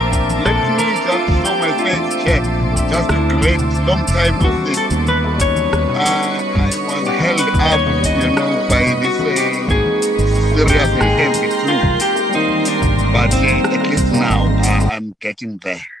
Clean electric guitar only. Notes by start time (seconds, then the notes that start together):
Already playing: A#4
0.46 A4
0.78 A#4
1.12 F4
1.46 G4
1.79 F4
3.11 E4
4.44 F#4
4.77 A4
5.08 B4
5.41 C#5
7.07 G4
7.39 B4
7.66 D#5
7.72 C#5
8.05 D#5
9.05 F#4
9.37 G4
9.71 G#4
10.70 G4
11.02 G#4
11.68 F4
12.01 G4
12.35 D#4
12.68 D4
13.33 C4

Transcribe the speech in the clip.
let me just show my face, Chair, just to greet. Long time no see. Uh, I was held up, you know, by this uh, serious and heavy flu but uh, at least now uh, I'm getting there.